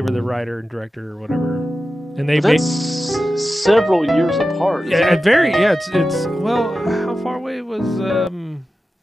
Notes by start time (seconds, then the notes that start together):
Already playing: G#2 F#3 C4
1.29 C#3 E3 B3
2.52 C#3 E3 B3
3.09 G4
3.14 G#4
3.65 A#4
3.77 D#5
4.06 C#3 E3 B3 E5
4.29 C#5
4.39 E3 G3 D4 D5
4.91 C#5
5.02 D#5
5.33 E5
5.53 D#5
5.92 D#3 F#3 C#4 C#5
6.13 B4
6.25 G#4
6.56 A#4
6.76 G#4
6.85 F#3 A#3 E4
7.78 B2 G#3 D#4
8.10 C#5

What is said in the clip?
were the writer and director or whatever, and they made that's several years apart. yeah, very yeah. It's it's well, uh, how far away was um,